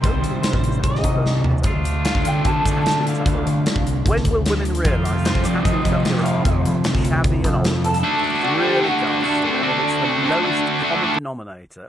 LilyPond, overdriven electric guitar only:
\new Staff \with { instrumentName = "Overdriven electric guitar" } { \time 4/4 \key d \phrygian \tempo 4 = 150 <c ees g c' g'>1 | <d a d' f'>1~ | <d a d' f'>1 | <f, c f a c' f'>1~ |
<f, c f a c' f'>1 | <d a d' fis'>4 <d a d' fis'>8 <d a d' fis'>8 <d a d' fis'>4 <d a d' fis'>8 <d a d' fis'>8 | <d a d' fis'>4 <d a d' fis'>8 <d a d' fis'>8 <d a d' fis'>4 <d a d' fis'>8 <d a d' fis'>8 | }